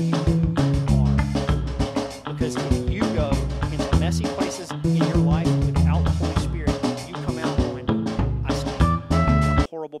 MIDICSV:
0, 0, Header, 1, 6, 480
1, 0, Start_track
1, 0, Tempo, 609756
1, 1166, Time_signature, 4, 2, 24, 8
1, 7601, End_track
2, 0, Start_track
2, 0, Title_t, "Oboe"
2, 0, Program_c, 0, 68
2, 6942, Note_on_c, 0, 74, 102
2, 7046, Note_off_c, 0, 74, 0
2, 7184, Note_on_c, 0, 76, 101
2, 7601, Note_off_c, 0, 76, 0
2, 7601, End_track
3, 0, Start_track
3, 0, Title_t, "Clean electric guitar"
3, 0, Program_c, 1, 27
3, 105, Note_on_c, 1, 50, 67
3, 271, Note_off_c, 1, 50, 0
3, 451, Note_on_c, 1, 52, 67
3, 618, Note_off_c, 1, 52, 0
3, 937, Note_on_c, 1, 62, 67
3, 1102, Note_off_c, 1, 62, 0
3, 1173, Note_on_c, 1, 50, 79
3, 1339, Note_off_c, 1, 50, 0
3, 1784, Note_on_c, 1, 50, 67
3, 1950, Note_off_c, 1, 50, 0
3, 2021, Note_on_c, 1, 50, 72
3, 2188, Note_off_c, 1, 50, 0
3, 2373, Note_on_c, 1, 52, 71
3, 2539, Note_off_c, 1, 52, 0
3, 2611, Note_on_c, 1, 49, 73
3, 2777, Note_off_c, 1, 49, 0
3, 2855, Note_on_c, 1, 50, 75
3, 3020, Note_off_c, 1, 50, 0
3, 3094, Note_on_c, 1, 52, 92
3, 3260, Note_off_c, 1, 52, 0
3, 3705, Note_on_c, 1, 50, 66
3, 3870, Note_off_c, 1, 50, 0
3, 3943, Note_on_c, 1, 50, 69
3, 4109, Note_off_c, 1, 50, 0
3, 4534, Note_on_c, 1, 49, 66
3, 4699, Note_off_c, 1, 49, 0
3, 4774, Note_on_c, 1, 50, 65
3, 4939, Note_off_c, 1, 50, 0
3, 5014, Note_on_c, 1, 50, 88
3, 5180, Note_off_c, 1, 50, 0
3, 5387, Note_on_c, 1, 47, 68
3, 5551, Note_off_c, 1, 47, 0
3, 5626, Note_on_c, 1, 50, 62
3, 5791, Note_off_c, 1, 50, 0
3, 5856, Note_on_c, 1, 50, 70
3, 6024, Note_off_c, 1, 50, 0
3, 6211, Note_on_c, 1, 52, 71
3, 6377, Note_off_c, 1, 52, 0
3, 6447, Note_on_c, 1, 49, 64
3, 6615, Note_off_c, 1, 49, 0
3, 6691, Note_on_c, 1, 50, 62
3, 6857, Note_off_c, 1, 50, 0
3, 6935, Note_on_c, 1, 52, 83
3, 7100, Note_off_c, 1, 52, 0
3, 7304, Note_on_c, 1, 47, 69
3, 7469, Note_off_c, 1, 47, 0
3, 7542, Note_on_c, 1, 50, 67
3, 7601, Note_off_c, 1, 50, 0
3, 7601, End_track
4, 0, Start_track
4, 0, Title_t, "Fingered electric bass"
4, 0, Program_c, 2, 33
4, 0, Note_on_c, 2, 52, 80
4, 182, Note_off_c, 2, 52, 0
4, 211, Note_on_c, 2, 52, 92
4, 420, Note_off_c, 2, 52, 0
4, 461, Note_on_c, 2, 49, 77
4, 665, Note_off_c, 2, 49, 0
4, 699, Note_on_c, 2, 37, 95
4, 1115, Note_off_c, 2, 37, 0
4, 1174, Note_on_c, 2, 35, 96
4, 1381, Note_off_c, 2, 35, 0
4, 1894, Note_on_c, 2, 47, 92
4, 2101, Note_off_c, 2, 47, 0
4, 2131, Note_on_c, 2, 47, 93
4, 2339, Note_off_c, 2, 47, 0
4, 2370, Note_on_c, 2, 45, 77
4, 2579, Note_off_c, 2, 45, 0
4, 2610, Note_on_c, 2, 35, 97
4, 3029, Note_off_c, 2, 35, 0
4, 3092, Note_on_c, 2, 40, 102
4, 3300, Note_off_c, 2, 40, 0
4, 3813, Note_on_c, 2, 52, 81
4, 4020, Note_off_c, 2, 52, 0
4, 4052, Note_on_c, 2, 52, 93
4, 4260, Note_off_c, 2, 52, 0
4, 4298, Note_on_c, 2, 49, 81
4, 4503, Note_off_c, 2, 49, 0
4, 4535, Note_on_c, 2, 40, 104
4, 4952, Note_off_c, 2, 40, 0
4, 5009, Note_on_c, 2, 35, 94
4, 5218, Note_off_c, 2, 35, 0
4, 5733, Note_on_c, 2, 47, 80
4, 5940, Note_off_c, 2, 47, 0
4, 5968, Note_on_c, 2, 47, 93
4, 6177, Note_off_c, 2, 47, 0
4, 6204, Note_on_c, 2, 45, 82
4, 6415, Note_off_c, 2, 45, 0
4, 6443, Note_on_c, 2, 35, 97
4, 6864, Note_off_c, 2, 35, 0
4, 6928, Note_on_c, 2, 40, 98
4, 7040, Note_off_c, 2, 40, 0
4, 7166, Note_on_c, 2, 40, 86
4, 7278, Note_off_c, 2, 40, 0
4, 7299, Note_on_c, 2, 38, 105
4, 7601, Note_off_c, 2, 38, 0
4, 7601, End_track
5, 0, Start_track
5, 0, Title_t, "Muted clean electric guitar strokes"
5, 690, Note_on_c, 9, 29, 62
5, 769, Note_off_c, 9, 29, 0
5, 1547, Note_on_c, 9, 29, 73
5, 1625, Note_off_c, 9, 29, 0
5, 3465, Note_on_c, 9, 29, 71
5, 3543, Note_off_c, 9, 29, 0
5, 7601, End_track
6, 0, Start_track
6, 0, Title_t, "Drums"
6, 101, Note_on_c, 9, 38, 68
6, 180, Note_off_c, 9, 38, 0
6, 211, Note_on_c, 9, 36, 68
6, 211, Note_on_c, 9, 42, 69
6, 290, Note_off_c, 9, 36, 0
6, 290, Note_off_c, 9, 42, 0
6, 341, Note_on_c, 9, 36, 57
6, 420, Note_off_c, 9, 36, 0
6, 450, Note_on_c, 9, 42, 50
6, 453, Note_on_c, 9, 38, 66
6, 529, Note_off_c, 9, 42, 0
6, 531, Note_off_c, 9, 38, 0
6, 579, Note_on_c, 9, 42, 43
6, 580, Note_on_c, 9, 36, 63
6, 581, Note_on_c, 9, 38, 23
6, 658, Note_off_c, 9, 42, 0
6, 659, Note_off_c, 9, 36, 0
6, 660, Note_off_c, 9, 38, 0
6, 692, Note_on_c, 9, 42, 70
6, 771, Note_off_c, 9, 42, 0
6, 822, Note_on_c, 9, 38, 24
6, 901, Note_off_c, 9, 38, 0
6, 929, Note_on_c, 9, 46, 61
6, 930, Note_on_c, 9, 36, 61
6, 1008, Note_off_c, 9, 46, 0
6, 1009, Note_off_c, 9, 36, 0
6, 1063, Note_on_c, 9, 38, 72
6, 1142, Note_off_c, 9, 38, 0
6, 1172, Note_on_c, 9, 36, 88
6, 1172, Note_on_c, 9, 42, 62
6, 1250, Note_off_c, 9, 36, 0
6, 1251, Note_off_c, 9, 42, 0
6, 1308, Note_on_c, 9, 38, 29
6, 1387, Note_off_c, 9, 38, 0
6, 1412, Note_on_c, 9, 36, 65
6, 1415, Note_on_c, 9, 42, 44
6, 1418, Note_on_c, 9, 38, 65
6, 1491, Note_off_c, 9, 36, 0
6, 1494, Note_off_c, 9, 42, 0
6, 1496, Note_off_c, 9, 38, 0
6, 1542, Note_on_c, 9, 42, 51
6, 1545, Note_on_c, 9, 38, 66
6, 1621, Note_off_c, 9, 42, 0
6, 1624, Note_off_c, 9, 38, 0
6, 1655, Note_on_c, 9, 42, 62
6, 1734, Note_off_c, 9, 42, 0
6, 1894, Note_on_c, 9, 46, 60
6, 1973, Note_off_c, 9, 46, 0
6, 2025, Note_on_c, 9, 42, 47
6, 2027, Note_on_c, 9, 38, 61
6, 2103, Note_off_c, 9, 42, 0
6, 2106, Note_off_c, 9, 38, 0
6, 2132, Note_on_c, 9, 36, 64
6, 2132, Note_on_c, 9, 42, 70
6, 2211, Note_off_c, 9, 36, 0
6, 2211, Note_off_c, 9, 42, 0
6, 2263, Note_on_c, 9, 36, 67
6, 2342, Note_off_c, 9, 36, 0
6, 2375, Note_on_c, 9, 42, 44
6, 2377, Note_on_c, 9, 38, 71
6, 2453, Note_off_c, 9, 42, 0
6, 2456, Note_off_c, 9, 38, 0
6, 2503, Note_on_c, 9, 36, 65
6, 2506, Note_on_c, 9, 38, 24
6, 2582, Note_off_c, 9, 36, 0
6, 2585, Note_off_c, 9, 38, 0
6, 2617, Note_on_c, 9, 42, 72
6, 2620, Note_on_c, 9, 38, 28
6, 2696, Note_off_c, 9, 42, 0
6, 2699, Note_off_c, 9, 38, 0
6, 2745, Note_on_c, 9, 38, 24
6, 2824, Note_off_c, 9, 38, 0
6, 2851, Note_on_c, 9, 36, 63
6, 2852, Note_on_c, 9, 46, 58
6, 2930, Note_off_c, 9, 36, 0
6, 2930, Note_off_c, 9, 46, 0
6, 2983, Note_on_c, 9, 42, 48
6, 2985, Note_on_c, 9, 38, 63
6, 3061, Note_off_c, 9, 42, 0
6, 3064, Note_off_c, 9, 38, 0
6, 3092, Note_on_c, 9, 36, 94
6, 3092, Note_on_c, 9, 42, 69
6, 3170, Note_off_c, 9, 36, 0
6, 3170, Note_off_c, 9, 42, 0
6, 3335, Note_on_c, 9, 42, 43
6, 3338, Note_on_c, 9, 38, 66
6, 3414, Note_off_c, 9, 42, 0
6, 3416, Note_off_c, 9, 38, 0
6, 3466, Note_on_c, 9, 42, 53
6, 3468, Note_on_c, 9, 38, 75
6, 3544, Note_off_c, 9, 42, 0
6, 3547, Note_off_c, 9, 38, 0
6, 3572, Note_on_c, 9, 42, 57
6, 3651, Note_off_c, 9, 42, 0
6, 3809, Note_on_c, 9, 46, 61
6, 3888, Note_off_c, 9, 46, 0
6, 3945, Note_on_c, 9, 38, 73
6, 4024, Note_off_c, 9, 38, 0
6, 4050, Note_on_c, 9, 36, 76
6, 4050, Note_on_c, 9, 42, 64
6, 4128, Note_off_c, 9, 42, 0
6, 4129, Note_off_c, 9, 36, 0
6, 4181, Note_on_c, 9, 36, 65
6, 4185, Note_on_c, 9, 38, 27
6, 4260, Note_off_c, 9, 36, 0
6, 4263, Note_off_c, 9, 38, 0
6, 4287, Note_on_c, 9, 42, 46
6, 4290, Note_on_c, 9, 38, 58
6, 4366, Note_off_c, 9, 42, 0
6, 4368, Note_off_c, 9, 38, 0
6, 4421, Note_on_c, 9, 36, 66
6, 4421, Note_on_c, 9, 42, 45
6, 4500, Note_off_c, 9, 36, 0
6, 4500, Note_off_c, 9, 42, 0
6, 4533, Note_on_c, 9, 42, 71
6, 4612, Note_off_c, 9, 42, 0
6, 4667, Note_on_c, 9, 38, 22
6, 4746, Note_off_c, 9, 38, 0
6, 4771, Note_on_c, 9, 36, 61
6, 4774, Note_on_c, 9, 46, 62
6, 4850, Note_off_c, 9, 36, 0
6, 4853, Note_off_c, 9, 46, 0
6, 4901, Note_on_c, 9, 38, 56
6, 4980, Note_off_c, 9, 38, 0
6, 5006, Note_on_c, 9, 42, 65
6, 5010, Note_on_c, 9, 36, 83
6, 5085, Note_off_c, 9, 42, 0
6, 5088, Note_off_c, 9, 36, 0
6, 5251, Note_on_c, 9, 36, 64
6, 5252, Note_on_c, 9, 42, 46
6, 5254, Note_on_c, 9, 38, 73
6, 5330, Note_off_c, 9, 36, 0
6, 5330, Note_off_c, 9, 42, 0
6, 5333, Note_off_c, 9, 38, 0
6, 5377, Note_on_c, 9, 42, 51
6, 5379, Note_on_c, 9, 38, 68
6, 5455, Note_off_c, 9, 42, 0
6, 5458, Note_off_c, 9, 38, 0
6, 5488, Note_on_c, 9, 42, 73
6, 5566, Note_off_c, 9, 42, 0
6, 5624, Note_on_c, 9, 38, 25
6, 5703, Note_off_c, 9, 38, 0
6, 5733, Note_on_c, 9, 46, 60
6, 5811, Note_off_c, 9, 46, 0
6, 5861, Note_on_c, 9, 42, 50
6, 5863, Note_on_c, 9, 38, 65
6, 5940, Note_off_c, 9, 42, 0
6, 5942, Note_off_c, 9, 38, 0
6, 5969, Note_on_c, 9, 36, 76
6, 5972, Note_on_c, 9, 38, 50
6, 6048, Note_off_c, 9, 36, 0
6, 6051, Note_off_c, 9, 38, 0
6, 6210, Note_on_c, 9, 47, 53
6, 6288, Note_off_c, 9, 47, 0
6, 6344, Note_on_c, 9, 38, 53
6, 6423, Note_off_c, 9, 38, 0
6, 6449, Note_on_c, 9, 45, 67
6, 6527, Note_off_c, 9, 45, 0
6, 6686, Note_on_c, 9, 38, 70
6, 6765, Note_off_c, 9, 38, 0
6, 6819, Note_on_c, 9, 38, 55
6, 6898, Note_off_c, 9, 38, 0
6, 6926, Note_on_c, 9, 42, 63
6, 6928, Note_on_c, 9, 36, 89
6, 7005, Note_off_c, 9, 42, 0
6, 7007, Note_off_c, 9, 36, 0
6, 7169, Note_on_c, 9, 42, 52
6, 7171, Note_on_c, 9, 38, 65
6, 7248, Note_off_c, 9, 42, 0
6, 7250, Note_off_c, 9, 38, 0
6, 7302, Note_on_c, 9, 38, 29
6, 7381, Note_off_c, 9, 38, 0
6, 7410, Note_on_c, 9, 42, 61
6, 7413, Note_on_c, 9, 38, 31
6, 7489, Note_off_c, 9, 42, 0
6, 7491, Note_off_c, 9, 38, 0
6, 7538, Note_on_c, 9, 36, 75
6, 7544, Note_on_c, 9, 38, 67
6, 7601, Note_off_c, 9, 36, 0
6, 7601, Note_off_c, 9, 38, 0
6, 7601, End_track
0, 0, End_of_file